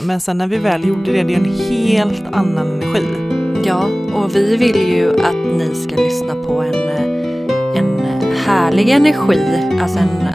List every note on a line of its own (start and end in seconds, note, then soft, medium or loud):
0.54 2.76 E3 soft
0.82 1.32 G3 soft
1.08 2.07 B3 soft
1.33 1.83 G3 soft
1.59 2.69 G4 soft
1.85 2.32 G3 soft
2.09 2.56 B3 soft
2.33 2.81 G3 soft
2.57 2.81 B3 soft
2.81 5.14 E3 medium
3.04 3.54 A3 soft
3.30 4.33 C4 soft
3.55 4.07 A3 medium
3.81 4.74 A4 medium
4.08 4.60 A3 soft
4.34 4.89 C4 soft
4.62 5.18 A3 medium
4.75 5.15 A4 medium
4.90 5.18 C4 soft
5.17 7.45 E3 soft
5.17 5.93 G4 medium
5.44 5.97 B3 soft
5.71 6.22 E4 soft
5.97 6.47 B3 soft
5.97 6.71 B4 medium
6.23 6.72 E4 soft
6.48 6.96 B3 soft
6.73 7.22 E4 soft
6.73 7.46 D5 medium
6.98 7.49 B3 soft
7.24 7.49 E4 soft
7.49 9.66 C3 soft
7.49 8.19 C5 medium
7.74 8.70 G3 soft
7.98 8.44 C4 soft
8.22 9.33 E4 soft
8.22 8.93 A4 medium
8.45 8.94 C4 soft
8.71 9.20 G3 soft
8.95 9.45 C4 soft
8.95 9.31 G4 soft
9.21 9.70 G3 soft
9.34 9.69 G4 medium
9.46 9.71 C4 soft
9.70 10.32 F#2 soft
9.70 10.32 F#4 medium
9.96 10.32 F#3 soft
10.20 10.32 C4 soft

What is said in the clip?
men sen när vi väl gjorde det, det är en helt annan energi. Ja, och vi vill ju att ni ska lyssna på en, eh, en härlig energi, alltså en Mm.